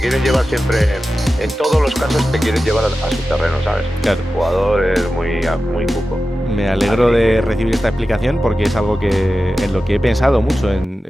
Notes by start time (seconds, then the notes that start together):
Already playing: D#4 C5 G5
0.02 C2, tambourine
0.11 closed hi-hat, open hi-hat
0.25 C2, snare, tambourine
0.34 kick, snare, closed hi-hat, tambourine, high woodblock
0.49 C2, tambourine
0.57 C2, snare, closed hi-hat, open hi-hat
0.72 tambourine
0.80 kick, closed hi-hat, tambourine
0.94 A#1, tambourine
1.03 closed hi-hat, open hi-hat
1.18 tambourine
1.27 C2, kick, snare, closed hi-hat
1.41 tambourine
1.50 snare, closed hi-hat, open hi-hat
1.64 tambourine, high woodblock
1.73 kick, snare, closed hi-hat
1.87 snare, closed hi-hat, tambourine
1.96 C2, snare, closed hi-hat, open hi-hat
2.10 snare, tambourine
2.19 snare, closed hi-hat, tambourine, high woodblock
2.33 D#2, snare, tambourine
2.42 snare, closed hi-hat, open hi-hat
2.56 snare, tambourine
2.65 F1 F4, downlifter
2.83 G#5
3.12 snare
4.04 snare
4.96 snare
5.42 snare
5.88 snare
6.10 A#5
6.81 snare
7.73 snare
8.65 snare
9.11 snare
9.58 snare
10.03 C2 D#4
10.13 C5
10.50 snare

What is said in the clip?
quieren llevar siempre en todos los casos te quieres llevar a, su terreno, ¿sabes? Claro. El jugador es muy, muy cuco. Me alegro de recibir esta explicación porque es algo que en lo que he pensado mucho, en,